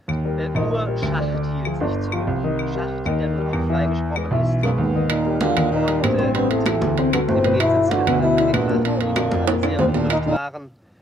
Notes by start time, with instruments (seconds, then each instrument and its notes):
0.08 grand piano D#2, claves
0.25 upright piano G3 G4 A#4
0.55 grand piano A#1, upright piano D#3 D#4 D#5, claves
0.88 upright piano G3 G4 A#4
1.02 grand piano D2, claves
1.19 upright piano D3 D4 D5
1.34 upright piano D3 D4 D5
1.65 upright piano F3 F4 G#4, claves
1.80 grand piano G1, upright piano D3 D4 D5
2.12 upright piano F3 F4 G4, claves
2.27 grand piano C2
2.44 upright piano D#3 D#4 D#5
2.59 claves
2.75 upright piano G3 G4 A#4
3.06 grand piano D#2, upright piano D#3 D#4 D#5, claves
3.38 upright piano G3 G4 A#4
3.53 grand piano E2, claves
3.70 upright piano E3 E4 E5
3.85 upright piano E3 E4 E5
4.16 upright piano G#3 G#4 B4, claves
4.31 grand piano B1, upright piano E3 E4 E5
4.63 baritone saxophone F#2, upright piano G#3 G#4 B4, trombone A#3, claves
4.78 grand piano D#2, baritone saxophone G#2, trombone B3
4.95 upright piano D#3 D#4 D#5
5.09 baritone saxophone A#2, trombone D#4, high conga, high timbale, claves
5.25 upright piano G3 G4 A#4, high conga
5.41 baritone saxophone D3, upright piano G3 G4 A#4, trombone F4, high conga, high timbale
5.56 grand piano D#2, upright piano D#3 D#4 D#5, high timbale, claves
5.72 baritone saxophone A#2, trombone D#4, high conga
5.88 upright piano G3 G4 A#4, high conga, high timbale
6.03 grand piano A1, baritone saxophone G2, trombone C4, high conga, high timbale, low timbale, claves
6.19 upright piano C3 C4 C5, high conga
6.34 baritone saxophone G2, upright piano C3 C4 C5, trombone B3, high conga, high timbale
6.50 baritone saxophone E2, trombone A3, high conga, high timbale
6.66 upright piano E3 E4 G4, high conga, high timbale, claves
6.81 grand piano D2, high conga
6.97 upright piano C3 C4 C5, high conga, high timbale
7.12 baritone saxophone G2, upright piano F#3 F#4 A4, trombone B3, high conga, high timbale, claves
7.28 grand piano G1, baritone saxophone A2, trombone C4, high conga
7.44 upright piano B2 B3 B4, high conga, high timbale
7.59 baritone saxophone B2, trombone E4, high timbale, claves
7.76 upright piano D3 D4 E4, high conga
7.90 baritone saxophone D3, upright piano D3 D4 E4, trombone F#4, high conga, high timbale
8.07 grand piano D2, upright piano B2 B3 B4, high timbale, claves
8.22 baritone saxophone B2, trombone E4, high conga
8.38 upright piano D3 D4 E4, high conga, high timbale
8.53 grand piano A#1, baritone saxophone G2, trombone B3, high conga, high timbale, claves
8.69 upright piano A#2 A#3 A#4, high conga
8.84 baritone saxophone A#2, upright piano A#2 A#3 A#4, trombone D4, high conga, high timbale
9.00 baritone saxophone F2, trombone A#3, high conga, high timbale
9.16 upright piano D3 D4 F4, high conga, high timbale, claves
9.31 grand piano F2, high conga
9.47 upright piano A#2 A#3 A#4, high conga, high timbale
9.63 upright piano D3 D4 F4, high conga, high timbale, claves
9.78 grand piano D#2, baritone saxophone G#2, trombone C4, high conga, low timbale
9.94 baritone saxophone A#2, upright piano A#2 A#3 A#4, trombone D4, low timbale
10.09 baritone saxophone A#2, trombone D#4, high conga, high timbale, claves
10.25 baritone saxophone A#2, upright piano D3 D4 D#4, trombone D#4, high conga